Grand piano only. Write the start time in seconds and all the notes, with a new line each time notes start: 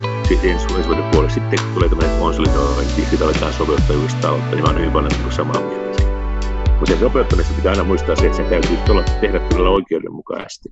Already playing: A3 E4 G4 B4 C#5
2.00 A3 E4 G4 B4 E5
2.45 B2 B3 D4 A4 C#5
4.65 B2 B3 D4 A4 C#5
5.53 G3 D4 F#4 A4 B4
8.18 G3 D4 F#4 A4 C#5
9.50 E3 E4 F#4 G4 A4 D5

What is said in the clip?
Sitten ensi, ensi vuoden puolella sitten tulee tämmöinen konsolidointi, sitten aletaan sopeuttaa julkista taloutta, niin mä olen hyvin paljon niin samaa mieltä siitä. Mutta se sopeuttamista pitää aina muistaa se, että se täytyy olla, tehdä todella oikeudenmukaisesti,